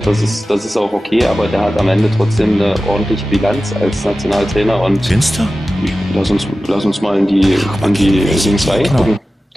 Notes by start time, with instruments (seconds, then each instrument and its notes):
Already playing: string machine A3 E4 B4
0.03 picked electric bass A1, distorted electric guitar A2, kick
0.43 crash
1.20 picked electric bass E2, distorted electric guitar E3, kick, snare, crash
1.79 picked electric bass A1, distorted electric guitar A2, kick
1.98 crash
2.19 snare
2.37 picked electric bass F#1, distorted electric guitar F#2, kick
2.75 picked electric bass C#1, distorted electric guitar C#2, string machine C#3 G#3 D#4, kick, crash
3.34 picked electric bass G#1, distorted electric guitar G#2, kick
3.53 crash
3.92 picked electric bass C#1, distorted electric guitar C#2, kick
4.32 snare, crash
4.50 picked electric bass B1, distorted electric guitar B2, kick
5.10 picked electric bass D#1, distorted electric guitar D#2, kick, crash
5.68 picked electric bass F#1, distorted electric guitar F#2, kick
5.86 string machine F#3, kick, crash
6.26 picked electric bass C#1, distorted electric guitar C#2, kick
6.65 crash
7.42 picked electric bass G#1, distorted electric guitar G#2, kick, snare, crash
8.01 picked electric bass C#1, distorted electric guitar C#2, kick
8.21 crash
8.41 snare
8.58 picked electric bass B1, distorted electric guitar B2, kick
8.98 picked electric bass A1, distorted electric guitar A2, string machine A3 E4 B4, kick, crash